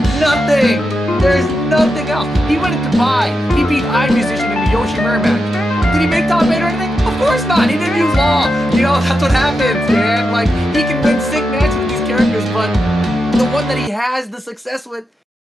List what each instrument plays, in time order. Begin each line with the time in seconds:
0.01 fingered electric bass D2, distorted electric guitar D3, transistor combo organ F#4 A4 D5, kick, crash
0.06 distorted electric guitar A3 D4
0.31 fingered electric bass D2, distorted electric guitar D3 A3, transistor combo organ F#4 A4 E5, electric slide guitar F5, ride
0.48 electric slide guitar D5
0.60 fingered electric bass G#2, distorted electric guitar G#3 D#4 G#4, transistor combo organ D#4 G#4 D#5, electric slide guitar C5, snare, ride
0.79 electric slide guitar A4
0.88 transistor combo organ D#4 G#4 D#5, electric slide guitar G#4, ride
1.08 electric slide guitar F4
1.17 fingered electric bass F2, distorted electric guitar F3 C4, transistor combo organ F#4 A4 D5, kick, ride
1.21 distorted electric guitar F4, electric slide guitar F#4
1.47 fingered electric bass D2, distorted electric guitar D3 A3, transistor combo organ F#4 A4 D5, ride
1.74 fingered electric bass D2, transistor combo organ F#4 A4 D5, ride
1.79 distorted electric guitar D3 A3 D4, snare
2.05 transistor combo organ F#4 A4 D5, ride
2.34 fingered electric bass D2, distorted electric guitar D3 A3 D4, transistor combo organ F#4 A4 D5, kick, ride
2.64 fingered electric bass D2, distorted electric guitar D3 A3, transistor combo organ F#4 A4 D5, ride
2.92 fingered electric bass G#2, distorted electric guitar G#3 D#4 G#4, transistor combo organ D#4 G#4, snare, ride
2.96 transistor combo organ D#5
3.21 transistor combo organ D#4 G#4 D#5, ride
3.49 fingered electric bass F2, distorted electric guitar F3 C4, electric slide guitar F4, transistor combo organ F#4 A4 D5, kick, ride
3.53 distorted electric guitar F4
3.65 electric slide guitar A4
3.77 fingered electric bass D2, transistor combo organ F#4 A4 D5, ride
3.82 distorted electric guitar D3 A3
3.94 electric slide guitar C5
4.08 fingered electric bass D2, distorted electric guitar D3 A3 D4, transistor combo organ F#4 A4 D5, snare, ride
4.23 electric slide guitar D5
4.36 transistor combo organ F#4 A4 D5, electric slide guitar F5, ride
4.56 electric slide guitar A5
4.66 fingered electric bass D2, distorted electric guitar D3 A3 D4, transistor combo organ F#4 A4 D5, kick, ride
4.93 fingered electric bass D2, transistor combo organ F#4 A4 D5, ride
4.97 distorted electric guitar D3 A3, electric slide guitar D#5
5.21 fingered electric bass G#2, transistor combo organ D#4 G#4 D#5, ride
5.25 distorted electric guitar G#3 D#4 G#4, snare
5.49 transistor combo organ D#4 G#4 D#5
5.53 electric slide guitar G#4, ride
5.71 electric slide guitar C5
5.77 transistor combo organ F#4 A4 D5
5.82 fingered electric bass F2, distorted electric guitar F3 C4 F4, electric slide guitar F5, kick, ride
6.07 fingered electric bass D2, transistor combo organ F#4 A4 E5
6.12 distorted electric guitar D3 A3, electric slide guitar D5, ride
6.37 distorted electric guitar D3, transistor combo organ F#4 A4 D5, ride
6.41 fingered electric bass D2, distorted electric guitar A3 D4, snare
6.67 transistor combo organ F#4 A4 C5, ride
6.97 fingered electric bass D2, distorted electric guitar D3 A3 D4, transistor combo organ F#4 A4 D5, kick, ride
7.26 fingered electric bass D2, distorted electric guitar D3 A3, transistor combo organ F#4 A4 D5, ride
7.54 fingered electric bass G#2, distorted electric guitar G#3 D#4 G#4, transistor combo organ D#4 G#4 D#5, snare, ride
7.85 transistor combo organ D#4 G#4 D#5, electric slide guitar G#4, ride
8.01 electric slide guitar C5
8.14 fingered electric bass F2, distorted electric guitar F3 C4 F4, transistor combo organ F#4 A4 D5, electric slide guitar F5, kick, ride
8.42 fingered electric bass D2, distorted electric guitar D3 A3, transistor combo organ F#4 A4 D5, electric slide guitar C5, ride
8.70 fingered electric bass F2, distorted electric guitar F3 C4 F4, transistor combo organ F4 C5 F5, snare, ride
9.00 transistor combo organ F4 C5 F5, ride
9.29 fingered electric bass D2, distorted electric guitar D3 A3 D4, transistor combo organ F#4 A4 D5, kick, crash
9.56 fingered electric bass D2, transistor combo organ F#4 A4 D5, electric slide guitar C5, ride
9.61 distorted electric guitar D3 A3
9.75 electric slide guitar D5
9.86 fingered electric bass G#2, distorted electric guitar G#3 D#4 G#4, transistor combo organ D#4 G#4 D#5, electric slide guitar F5, snare, ride
10.16 transistor combo organ D#4 G#4 D#5, ride
10.45 fingered electric bass F2, distorted electric guitar F3 C4 F4, transistor combo organ F#4 A4 D5, kick, ride
10.73 fingered electric bass D2, distorted electric guitar D3 A3, transistor combo organ F#4 A4 C5, electric slide guitar D5, ride
11.02 fingered electric bass D2, distorted electric guitar D3 A3 D4, transistor combo organ F#4 A4 D5, electric slide guitar C5, snare, ride
11.31 transistor combo organ F#4 A4 D5, ride
11.36 electric slide guitar A4
11.60 fingered electric bass D2, distorted electric guitar D3 A3 D4, transistor combo organ F#4 A4 D5, electric slide guitar F#4, kick, ride
11.88 fingered electric bass D2, distorted electric guitar D3 A3, transistor combo organ F#4 A4 D5, ride
12.16 fingered electric bass G#2, distorted electric guitar G#3 D#4 G#4, transistor combo organ D#4 G#4 D#5, snare, ride
12.44 transistor combo organ D#4 G#4 D#5, ride
12.73 fingered electric bass F2, distorted electric guitar F3 C4, transistor combo organ F#4 A4 D5, kick, ride
12.77 distorted electric guitar F4
13.02 distorted electric guitar D3 A3, transistor combo organ F#4 A4 D5, ride
13.06 fingered electric bass D2
13.32 fingered electric bass D2, distorted electric guitar D3 A3 D4, transistor combo organ F#4 A4 D5 B5, snare, ride
13.61 transistor combo organ F#4 A4 C5, ride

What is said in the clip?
Nothing. There's Mm-hmm. nothing else. He went to buy. He beat I Musician in the Yoshi Mirror match. Did he make top eight or anything? Of course not. He didn't use law. You know, that's what happens, man. Like, he can win sick matches with these characters, but the one that he has the success with